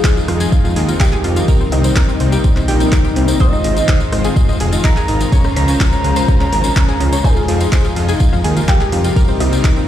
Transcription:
Already playing: D#3 F3 G#3 C4 D#4 F4 G#4 G#5
0.04 C5, kick, clap, closed hi-hat, tambourine
0.17 F4, tambourine
0.28 F2 F4, cross-stick, open hi-hat
0.40 G#4, closed hi-hat, tambourine
0.52 F4, kick, closed hi-hat, tambourine
0.64 F2 F4, tambourine
0.76 D#2 F3 G#3 D#4 G#4 A#4, open hi-hat
0.89 F4, closed hi-hat, tambourine
1.00 F4 G4 G5, kick, clap, closed hi-hat, tambourine
1.12 G#4, clap, tambourine
1.24 F2 F4, open hi-hat
1.36 F4, closed hi-hat, tambourine
1.48 C3 G3 A#3 C4 D#4 A#4, kick, closed hi-hat, tambourine
1.61 C4, tambourine
1.72 C2 C4 D#4 D#5, open hi-hat
1.84 C4, closed hi-hat, tambourine
1.96 A#4, kick, clap, closed hi-hat, tambourine
2.08 C4, tambourine
2.20 C2 C4, open hi-hat
2.32 G4, closed hi-hat, tambourine
2.44 C4, kick, closed hi-hat, tambourine
2.56 C2 C4, clap, tambourine
2.68 A#1 C3 G3 C4 D#4 G4 A#4, open hi-hat
2.80 C4, closed hi-hat, tambourine
2.92 C4, kick, clap, closed hi-hat, tambourine
3.05 G4, tambourine
3.16 C2 C4, open hi-hat
3.28 C4, closed hi-hat, tambourine
3.40 G#2 F3 G#3 C4 D#4 F4 C5 D#5 D#6, kick, closed hi-hat, tambourine
3.53 D#4, tambourine
3.64 G#1 D#4, open hi-hat
3.77 D#4, closed hi-hat, tambourine
3.88 C5, kick, clap, closed hi-hat, tambourine
4.00 D#4, tambourine
4.12 G#1 D#4, cross-stick, open hi-hat
4.24 G#4, closed hi-hat, tambourine
4.36 D#4, kick, closed hi-hat, tambourine
4.49 G#1 D#4, tambourine
4.60 F1 G#2 G#3 D#4 F4 G#4 F5, open hi-hat
4.73 D#4, closed hi-hat, tambourine
4.84 D#4 A#5 A#6, kick, clap, closed hi-hat
4.97 G#4, clap, tambourine
5.08 G#1 D#4, open hi-hat
5.21 D#4, closed hi-hat, tambourine
5.32 C#3 G#3 C#4 F4 C5 C#5, kick, closed hi-hat, tambourine
5.44 C#4, cross-stick, tambourine
5.56 C#2 C#4 A#5 A#6, open hi-hat
5.68 C#4, closed hi-hat, tambourine
5.80 C#5, kick, clap, closed hi-hat, tambourine
5.93 C#4, tambourine
6.04 C#2 C#4, open hi-hat
6.16 C5, closed hi-hat, tambourine
6.28 C#4, kick, closed hi-hat, tambourine
6.40 C#2 C#4, clap, tambourine
6.52 G#1 A#4, open hi-hat
6.64 C#4, closed hi-hat, tambourine
6.76 C#3 G#3 C#4 F4 C5, kick, clap, closed hi-hat, tambourine
6.88 G#4, tambourine
7.00 C#2 C#4, open hi-hat
7.13 C#4, closed hi-hat, tambourine
7.24 C3 F3 G#3 D#4 F4 G#4 C5 G#5, kick, closed hi-hat, tambourine
7.37 F4, tambourine
7.48 F2 F4, open hi-hat
7.61 F4, closed hi-hat, tambourine
7.72 C5, kick, clap, closed hi-hat, tambourine
7.85 F4, tambourine
7.96 F2 F4, open hi-hat
8.09 G#4, closed hi-hat, tambourine
8.20 F4, kick, closed hi-hat, tambourine
8.33 F2 F4, tambourine
8.44 D#2 F3 G#3 D#4 G#4 A#4, open hi-hat
8.57 F4, closed hi-hat, tambourine
8.68 F4 G4 G5, kick, clap, closed hi-hat, tambourine
8.80 G#4, clap, tambourine
8.92 F2 F4, open hi-hat
9.04 F4, closed hi-hat, tambourine
9.16 C3 G3 A#3 C4 D#4 A#4, kick, closed hi-hat, tambourine
9.28 C4, tambourine
9.40 C2 C4 D#4 D#5, open hi-hat
9.52 C4, closed hi-hat, tambourine
9.64 A#4, kick, clap, closed hi-hat, tambourine
9.76 C4, tambourine

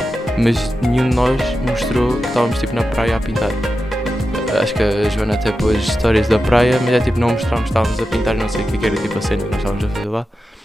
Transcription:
Already playing: D#3 G#3 D#4 F4 G4 C5
0.00 C#4 D#5
0.14 C5, cross-stick, shaker
0.27 C4 G#4 D#5, kick, shaker
0.42 shaker
0.55 D#1 C4 G#4 D#5, high conga, shaker
0.70 shaker
0.83 F5, kick, shaker
0.98 C#4 A#4, shaker
1.11 F1, kick, open hi-hat, high conga, low conga, shaker
1.26 D#4 C5, cross-stick, shaker
1.38 D#1 C#3 A#3 C#4 D#4 G#4 A#4 C#5 D#5, kick, cross-stick, shaker
1.54 high conga, shaker
1.67 C4 G#4 C#5, cross-stick, shaker
1.81 A#3 C#4 D#4 G#4 C#5 D#5, cross-stick, high conga, shaker
1.95 D#4 C5, kick, low conga, shaker
2.09 A#3 C#4 D#4 G#4 C#5, high conga, shaker
2.23 C#4 A#4 F5, cross-stick, open hi-hat, high conga, low conga
2.38 D#5, cross-stick, shaker
2.51 C#4 G#4, kick, shaker
2.66 shaker
2.79 G#1 C4 G#4 C#5, high conga, shaker
2.94 C#4 A#4, shaker
3.08 D#1 G#4 C#5, kick, shaker
3.22 shaker
3.34 G#1 C3 G#3 C4 D#4 G4 C5, kick, open hi-hat, high conga, low conga, shaker
3.50 cross-stick, shaker
3.64 D#4 A#4 C5, kick, cross-stick, shaker
3.78 high conga, shaker
3.92 C4 G#4 C5, cross-stick, shaker
4.05 G#3 C4 D#4 G4 C5, cross-stick, high conga, shaker
4.19 kick, low conga, shaker
4.33 G#3 C4 D#4 G4 B4 C5, high conga, shaker
4.42 C5
4.48 C#4 A#4 D#5, cross-stick, open hi-hat, high conga, low conga
4.62 C5, cross-stick, shaker
4.76 C4 G#4 D#5, kick, shaker
4.91 shaker
5.03 G#1 C4 G#4 D#5, high conga, shaker
5.18 shaker
5.32 F5, kick, shaker
5.46 C#4 A#4, shaker
5.59 C#2 C#3 G#3 C4 C#4 F4 C5, kick, open hi-hat, high conga, low conga, shaker
5.75 D#4 C5, cross-stick, shaker
5.88 C#2 C#4 A#4 D#5, kick, shaker
6.03 high conga, shaker
6.16 C4 G#4 C#5, cross-stick, shaker
6.29 G#3 C4 C#4 F4 C5 D#5, cross-stick, high conga, shaker
6.44 F4 C5, kick, low conga, shaker
6.57 G#3 C4 C#4 F4 D#5, high conga, shaker
6.72 C#4 A#4 F5, cross-stick, open hi-hat, high conga, low conga, shaker
6.87 D#5, cross-stick, shaker
7.00 F2 C4 G#4, kick, shaker
7.15 shaker
7.28 C4 G#4 C#5, high conga, shaker
7.42 C#2 C#4 A#4, shaker
7.56 F4 C#5, kick, shaker
7.71 F2, shaker
7.84 D#1 D#4 C5, kick, open hi-hat, high conga, low conga, shaker
7.99 cross-stick, shaker
8.11 F1 D#3 G#3 D#4 F4 G4 A#4 C5, kick, cross-stick, shaker
8.27 high conga, shaker
8.40 C4 G#4, cross-stick, shaker
8.54 G#3 D#4 F4 G4 C5, cross-stick, high conga, shaker
8.68 kick, low conga, shaker
8.82 G#3 D#4 F4 G4 A#4 C5, high conga, shaker
8.96 C#4 A#4, cross-stick, open hi-hat, high conga, low conga
9.11 cross-stick, shaker
9.24 C4 G#4, kick, shaker
9.39 shaker
9.52 D#1 C4 G#4, high conga, shaker
9.67 shaker
9.80 kick, shaker
9.95 C#4 A#4, shaker

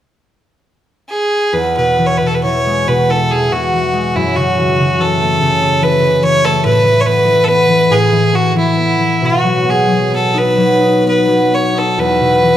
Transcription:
1.09 G#4
1.53 E2 B4
1.77 B2 B4
1.98 E3
2.06 C#5
2.17 B4
2.21 B2
2.26 A4
2.34 B4
2.43 E3 C#5
2.66 G#3
2.87 B2 B4
3.09 E4 A4
3.31 E3 G#4
3.52 B2 F#4
3.73 E3
3.93 G#3
4.15 F#2 E4
4.36 C#3 F#4
4.58 E3
4.79 C#3
5.00 E3 A4
5.20 A3
5.41 C#3
5.62 C#4
5.81 E3 B4
6.02 C#3
6.22 E3 C#5
6.44 A3 A4
6.64 A2 B4
6.84 E3
7.00 C#5
7.05 B3 B4
7.25 E3
7.44 B3 A4 B4
7.69 E3
7.90 A2 G#4
8.12 E3
8.33 B3 F#4
8.55 E3 E4
8.77 B3
8.99 E3
9.22 B2 F#4
9.43 F#3
9.65 B3
9.70 G#4
9.88 F#3
10.11 B3
10.15 A4
10.34 D#4 B4
10.57 F#3
10.81 D#4
11.05 B3 B4
11.28 F#3
11.52 B3 C#5
11.74 D#4 A4
11.98 E2 B4
12.20 B2
12.43 E3

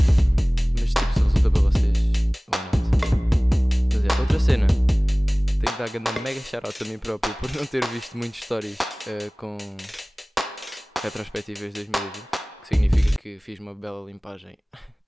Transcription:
0.08 G1, kick
0.18 E1, kick, closed hi-hat
0.38 E1, closed hi-hat
0.58 closed hi-hat
0.77 closed hi-hat
0.97 clap, closed hi-hat
1.16 E1, kick, closed hi-hat
1.36 E1, kick, closed hi-hat
1.55 E1, kick, closed hi-hat
1.75 A1, closed hi-hat
1.95 closed hi-hat
2.14 closed hi-hat
2.34 closed hi-hat
2.53 clap, closed hi-hat
2.73 A1, kick, closed hi-hat
2.93 A1, kick, closed hi-hat
2.99 cross-stick, closed hi-hat
3.06 closed hi-hat
3.12 A1, kick
3.32 B1, kick, closed hi-hat
3.52 B1, closed hi-hat
3.71 closed hi-hat
3.91 closed hi-hat
4.10 clap, closed hi-hat
4.30 B1, kick, closed hi-hat
4.50 B1, kick, closed hi-hat
4.69 B1, kick, closed hi-hat
4.89 G1, closed hi-hat
5.09 closed hi-hat
5.28 closed hi-hat
5.48 closed hi-hat
5.67 clap, closed hi-hat
5.87 closed hi-hat
6.06 clap, closed hi-hat
6.16 cross-stick
6.26 open hi-hat
6.46 closed hi-hat
6.65 closed hi-hat
6.70 closed hi-hat
6.75 closed hi-hat
6.80 closed hi-hat
6.85 closed hi-hat
7.05 closed hi-hat
7.24 clap, closed hi-hat
7.44 closed hi-hat
7.49 closed hi-hat
7.54 closed hi-hat
7.58 closed hi-hat
7.63 closed hi-hat
7.83 clap, open hi-hat
8.03 closed hi-hat
8.22 closed hi-hat
8.42 closed hi-hat
8.61 open hi-hat
8.81 clap, closed hi-hat
8.91 closed hi-hat
9.00 closed hi-hat
9.20 closed hi-hat
9.59 closed hi-hat
9.79 closed hi-hat
9.84 closed hi-hat
9.89 closed hi-hat
9.94 closed hi-hat
9.99 closed hi-hat
10.18 closed hi-hat
10.38 clap, closed hi-hat
10.58 closed hi-hat
10.62 closed hi-hat
10.67 closed hi-hat
10.72 closed hi-hat
10.77 closed hi-hat
10.97 clap, open hi-hat
11.16 closed hi-hat
11.36 closed hi-hat
11.56 closed hi-hat
11.75 closed hi-hat
11.95 clap, closed hi-hat
12.14 closed hi-hat
12.34 clap, closed hi-hat
12.73 E1, kick, closed hi-hat
12.93 E1, kick, closed hi-hat
12.98 closed hi-hat
13.03 closed hi-hat
13.08 closed hi-hat
13.12 closed hi-hat

